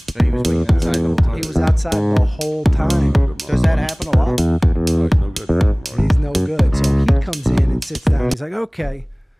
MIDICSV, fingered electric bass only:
0, 0, Header, 1, 3, 480
1, 0, Start_track
1, 0, Tempo, 491803
1, 674, Time_signature, 4, 2, 24, 8
1, 8137, End_track
2, 0, Start_track
2, 0, Title_t, "Fingered electric bass"
2, 0, Program_c, 0, 33
2, 194, Note_on_c, 0, 39, 87
2, 276, Note_off_c, 0, 39, 0
2, 320, Note_on_c, 0, 47, 81
2, 395, Note_off_c, 0, 47, 0
2, 435, Note_on_c, 0, 40, 87
2, 595, Note_off_c, 0, 40, 0
2, 674, Note_on_c, 0, 40, 98
2, 756, Note_off_c, 0, 40, 0
2, 797, Note_on_c, 0, 40, 91
2, 1090, Note_off_c, 0, 40, 0
2, 1153, Note_on_c, 0, 28, 100
2, 1236, Note_off_c, 0, 28, 0
2, 1518, Note_on_c, 0, 40, 79
2, 1594, Note_off_c, 0, 40, 0
2, 1872, Note_on_c, 0, 44, 92
2, 2169, Note_off_c, 0, 44, 0
2, 2593, Note_on_c, 0, 37, 96
2, 2676, Note_off_c, 0, 37, 0
2, 2718, Note_on_c, 0, 37, 91
2, 3010, Note_off_c, 0, 37, 0
2, 3073, Note_on_c, 0, 49, 97
2, 3155, Note_off_c, 0, 49, 0
2, 3438, Note_on_c, 0, 35, 79
2, 3730, Note_off_c, 0, 35, 0
2, 4033, Note_on_c, 0, 39, 89
2, 4115, Note_off_c, 0, 39, 0
2, 4159, Note_on_c, 0, 47, 78
2, 4235, Note_off_c, 0, 47, 0
2, 4275, Note_on_c, 0, 40, 86
2, 4435, Note_off_c, 0, 40, 0
2, 4513, Note_on_c, 0, 40, 98
2, 4595, Note_off_c, 0, 40, 0
2, 4640, Note_on_c, 0, 40, 91
2, 4931, Note_off_c, 0, 40, 0
2, 4993, Note_on_c, 0, 28, 97
2, 5076, Note_off_c, 0, 28, 0
2, 5360, Note_on_c, 0, 40, 80
2, 5474, Note_off_c, 0, 40, 0
2, 5474, Note_on_c, 0, 44, 85
2, 5556, Note_off_c, 0, 44, 0
2, 5839, Note_on_c, 0, 32, 80
2, 5914, Note_off_c, 0, 32, 0
2, 6196, Note_on_c, 0, 42, 82
2, 6277, Note_off_c, 0, 42, 0
2, 6434, Note_on_c, 0, 37, 95
2, 6516, Note_off_c, 0, 37, 0
2, 6560, Note_on_c, 0, 37, 94
2, 6851, Note_off_c, 0, 37, 0
2, 6913, Note_on_c, 0, 49, 101
2, 6996, Note_off_c, 0, 49, 0
2, 7278, Note_on_c, 0, 35, 79
2, 7570, Note_off_c, 0, 35, 0
2, 7873, Note_on_c, 0, 39, 90
2, 7956, Note_off_c, 0, 39, 0
2, 7998, Note_on_c, 0, 47, 84
2, 8074, Note_off_c, 0, 47, 0
2, 8137, End_track
3, 0, Start_track
3, 0, Title_t, "Muted fingered electric bass strokes"
3, 81, Note_on_c, 9, 29, 39
3, 179, Note_off_c, 9, 29, 0
3, 1394, Note_on_c, 9, 29, 41
3, 1492, Note_off_c, 9, 29, 0
3, 3919, Note_on_c, 9, 29, 40
3, 4017, Note_off_c, 9, 29, 0
3, 5234, Note_on_c, 9, 29, 41
3, 5332, Note_off_c, 9, 29, 0
3, 7760, Note_on_c, 9, 29, 40
3, 7857, Note_off_c, 9, 29, 0
3, 8137, End_track
0, 0, End_of_file